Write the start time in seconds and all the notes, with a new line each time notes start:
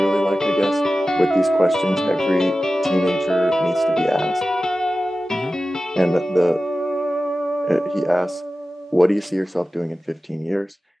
Already playing: G4 B4 D5
0.41 F#4 A4 D5
0.63 D4 A4 D5
0.85 E4 G4
1.07 D4 F#4 F#5
1.30 E5
1.74 G4 B4 D5
1.97 D4 A4
2.19 E4 G4 C#5
2.40 E4 A4
2.63 E4 G4 D5
2.85 C#4 F#4
3.07 F#4 A4
3.30 E5
3.52 G4 B4
3.75 E5
3.97 F#4 A4 F#5
4.19 F#4 A4
4.41 G4 B4
4.63 F#4 A4
5.30 E4 G4
5.52 C#4 F#4
5.75 F#4 A4
5.96 F#4 D5